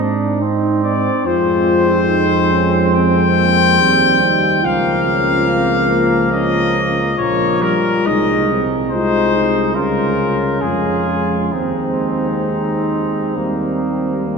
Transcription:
Already playing: G#2 C4 D#5
0.01 D4
0.42 C4 D#4
0.84 C4 D5
1.25 F2 G#3 C4 F4 C5
2.08 D#4
2.52 C#4
2.94 C4 G5
3.37 A#3
3.79 D#2 G3 C4
4.22 D#4
4.63 C#2 F3 A#3 F4 F5
5.07 C#4
5.50 C4
5.92 A#3
6.32 C#4 D#5
7.18 A#1 F3 A#3 F4 C#5
7.61 G3 A#4
8.05 C2 G#3 D#4 D#5
8.52 C4
8.91 G#3 D#4 F4 C5
9.35 D#4
9.74 C#2 G#3 C#4 F4 A#4
10.61 F2 G#3 F4 G#4
11.52 D#2 G#3 C4 D#4
12.46 D#4
13.36 D#2 G3 A#3 C4
14.27 A#3

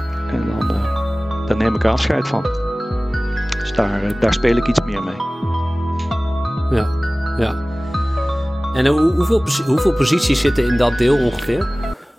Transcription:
Already playing: C#2 C#3 E3 G#3 E4 E6
0.61 C#2 D#6
0.84 C#5
0.96 C#6
1.31 C#6
1.65 D#6
1.76 C#2
1.88 C#6
2.11 C#3
2.22 E6
2.45 G#1 D#3 G#3 B3 F#4 B4 D#6
2.80 E6
2.91 G#1
3.14 G#1 F#6
3.37 G#6
3.59 F#6
3.71 F#1
4.28 E1 B2 E3 E4 E6
4.51 E5
4.62 D#6
4.96 C#6
5.20 B5
5.43 E2
5.54 B5
6.11 C#2 C#3 E3 E5 C#6
6.45 C#3 D#6
6.57 C#2
6.80 C#2 E6
7.03 F#6
7.26 E6
7.94 C#2 D#6
8.17 C#5
8.29 C#6
8.64 C#6
8.98 D#6
9.09 C#2
9.21 C#6
9.43 C#3
9.55 E6
9.78 G#1 D#3 G#3 B3 F#4 B4 D#6
10.13 E6
10.24 G#1
10.46 G#1 F#6
10.69 G#6
10.92 F#6
11.04 F#1
11.61 E1 E3 B3 G#4 E6
11.84 E5

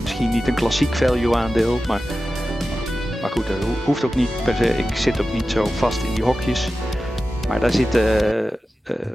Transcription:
0.05 G1 G2 D4 F#4 G4 B4 F#5, kick, closed hi-hat
0.32 closed hi-hat
0.44 G1 D4 F#4 G4 G#4
0.52 A4
0.57 D5, snare, closed hi-hat
0.83 D2, closed hi-hat
1.07 D4 F#4 G4 B4 D5, kick, closed hi-hat
1.33 B1 C#5, kick, closed hi-hat
1.59 snare, closed hi-hat
1.84 B4, kick, snare, open hi-hat
2.09 E1 E3 D4 E4 G4 B4 D5, closed hi-hat
2.35 closed hi-hat
2.47 D4 E4 G4 C#5
2.61 D5, snare, closed hi-hat
2.86 E1 B4, closed hi-hat
3.13 C#5
3.36 A1 C#4 E4 A4 B4 C#5, kick, snare, crash
3.61 A1 C#4 E4 A4 C#5, kick, snare, crash
4.12 F#1 F#3 E4 F#4 A4 C#5, kick, crash
4.38 F#5, ride
4.51 F#1
4.64 snare, ride
4.76 E4 F#4 A4 C#5
4.89 F#1 E4 F#4 A4 E5, kick, ride
5.15 E3 E4 C#5, kick, ride
5.40 F#1 E4 F#4 A4 B4 C#5, kick, ride
5.66 snare, ride
5.77 E4 F#4 A4 C#5
5.91 A1 C#5, open hi-hat, ride
6.16 B1 B2 F#3 F#4 A4 B4 D5, kick, hi-hat pedal, ride
6.42 ride
6.55 B1
6.67 snare, ride
6.80 F#4 A4 B4 C#5
6.92 B1 F#4 A4 B4 E5, kick, ride
7.18 kick, ride
7.43 B1 E3 E4 F#4 A4 B4 D5, kick, ride
7.69 snare, ride
7.81 F#4 A4 B4 C#5
7.95 open hi-hat, ride
8.19 G1 G2 D3 D4 F#4 G4 B4 D5, kick, hi-hat pedal, ride

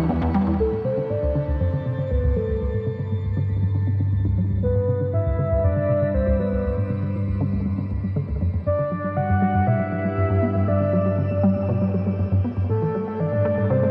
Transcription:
Already playing: D2
0.09 E2
0.22 E2
0.34 G3
0.47 E2
0.59 D2 G2 A4
0.72 A2
0.85 C3 C5
0.97 D3
1.10 A2 D5
1.23 D2
1.35 D3
1.48 D2
1.60 F#2 C5
1.73 D3
1.86 C3
1.98 D3
2.11 D2 B4
2.23 D2
2.36 F#3 A4
2.49 D2
2.61 D2
2.74 A2
2.86 C3
2.99 D3
3.12 A2
3.24 D2
3.37 D3
3.49 D2
3.62 F#2
3.75 D3
3.87 C3
4.00 D3
4.12 D2
4.25 D2
4.38 F#3
4.50 D2
4.63 D2 B4
4.76 A2
4.88 C3
5.01 D3
5.13 A2 E5
5.26 D2
5.38 D3
5.51 D2
5.64 F#2 D5
5.76 D3
5.89 C3
6.02 D3
6.14 D2 C5
6.27 D2
6.39 F#3 B4
6.52 D2
6.65 D2
6.77 A2
6.90 C3
7.02 D3
7.15 A2
7.28 D2
7.41 D3
7.53 D2
7.66 F#2
7.78 D3
7.91 D2
8.03 G2
8.16 D3
8.29 D2
8.41 F#2
8.54 F#2
8.66 G2 D5
8.79 D3
8.92 F#3
9.04 G3
9.17 D3 F#5
9.29 G2
9.42 G3
9.54 G2
9.67 B2 E5
9.80 G3
9.92 F#3
10.05 G3
10.17 G2
10.30 G2
10.43 B3
10.55 G2
10.68 G2 D5
10.80 D3
10.93 F#3
11.06 G3
11.18 D3
11.31 G2
11.43 G3
11.56 G2
11.69 B2
11.81 G3
11.94 F#3
12.06 G3
12.19 G2
12.32 G2
12.44 B3
12.57 G2
12.69 G2 A2 A4
12.82 E3
12.95 G3
13.07 A3
13.20 E3 D5
13.32 A2
13.45 A3
13.58 A2
13.70 C3 C5
13.83 A3

